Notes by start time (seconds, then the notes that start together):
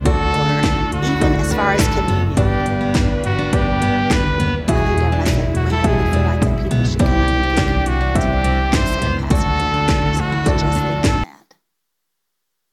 0.05 D2 D3 A3 F#4 A4 D5, kick, closed hi-hat
0.34 D2, closed hi-hat
0.49 D4
0.63 D2 E4, kick, snare, clap, closed hi-hat
0.92 D2 F#4, closed hi-hat
1.07 E4
1.21 D2 A3 F#4 D5, kick, closed hi-hat
1.50 D2 D4 B4, closed hi-hat
1.79 A2 A4, kick, snare, clap, closed hi-hat
2.08 F#1 B3, closed hi-hat, floor tom
2.37 G1 G2 G3 B3 D4 G4 B4 D5, kick, closed hi-hat
2.66 G1, closed hi-hat
2.81 B3
2.94 G1 D4, kick, snare, clap, closed hi-hat
3.24 G1 F#4, closed hi-hat
3.39 D4
3.53 G1 B3 G4 D5, kick, closed hi-hat
3.81 G1 B3, closed hi-hat
4.10 D2 B4, kick, snare, clap, closed hi-hat
4.39 D#2 B3, closed hi-hat, floor tom
4.67 E1 E3 F#3 G#3 E4 F#4 G#4 E5, kick, closed hi-hat
4.96 E1, closed hi-hat
5.12 D4
5.26 E1 E4, kick, snare, clap, closed hi-hat
5.54 E1 F#4, closed hi-hat
5.70 E4 A4
5.84 E1 G#3 F#4 G#4 E5, kick, closed hi-hat
6.12 E1 D4, closed hi-hat
6.42 B1, kick, closed hi-hat, high tom
6.71 B1 B3, closed hi-hat, mid tom
6.85 floor tom
6.99 C2 C3 E3 C4 D4 E4 G4 D5, kick, closed hi-hat
7.28 C2, closed hi-hat
7.43 C4
7.57 C2 D4, kick, snare, clap, closed hi-hat
7.86 C2 F#4, closed hi-hat
8.01 D4
8.15 C2 C4 E4 G4 E5, kick, closed hi-hat
8.44 C2 C4, closed hi-hat
8.73 G2 C5, kick, snare, clap, closed hi-hat
9.02 C#2 B3, closed hi-hat, floor tom
9.30 D2 D3 A3 F#4 A4 D5, kick, closed hi-hat
9.60 D2, closed hi-hat
9.74 D4
9.88 D2 E4, kick, snare, clap, closed hi-hat
10.17 D2 F#4, closed hi-hat
10.32 E4
10.46 D2 A3 F#4 A4 D5, kick, closed hi-hat
10.75 D2 D4, closed hi-hat
11.04 A2 A4, kick, snare, clap, closed hi-hat